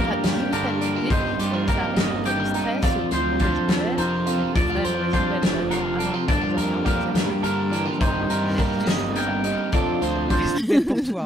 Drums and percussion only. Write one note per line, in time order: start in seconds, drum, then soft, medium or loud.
0.24 snare medium
0.24 closed hi-hat medium
0.53 closed hi-hat medium
0.81 closed hi-hat medium
1.10 kick loud
1.10 closed hi-hat medium
1.40 closed hi-hat medium
1.68 kick medium
1.68 closed hi-hat medium
1.96 snare medium
1.96 closed hi-hat medium
2.26 closed hi-hat medium
2.54 closed hi-hat medium
2.83 kick loud
2.83 closed hi-hat medium
3.11 closed hi-hat medium
3.40 kick medium
3.40 closed hi-hat medium
3.69 snare loud
3.69 closed hi-hat medium
3.98 closed hi-hat medium
4.27 closed hi-hat medium
4.56 kick loud
4.56 closed hi-hat medium
4.85 closed hi-hat medium
5.13 kick medium
5.13 closed hi-hat medium
5.43 snare loud
5.43 closed hi-hat medium
5.71 closed hi-hat medium
6.00 closed hi-hat medium
6.28 kick loud
6.28 closed hi-hat medium
6.58 closed hi-hat medium
6.86 kick medium
6.86 closed hi-hat medium
7.15 snare medium
7.15 closed hi-hat medium
7.44 closed hi-hat medium
7.73 closed hi-hat medium
8.01 kick loud
8.01 closed hi-hat medium
8.30 closed hi-hat medium
8.58 kick medium
8.58 closed hi-hat medium
8.87 snare medium
8.87 closed hi-hat medium
9.16 closed hi-hat medium
9.44 closed hi-hat medium
9.72 kick loud
9.72 closed hi-hat medium
10.02 closed hi-hat medium
10.30 kick medium
10.30 closed hi-hat medium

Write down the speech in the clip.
d'irritabilité. Ça arrive en cas de stress, de mauvaises nouvelles. Mais de vraies mauvaises nouvelles, pas genre ah non il est 22h40, on sert plus, de genre de maladie ou trucs comme ça. Ça peut être une très mauvaise nouvelle pour toi.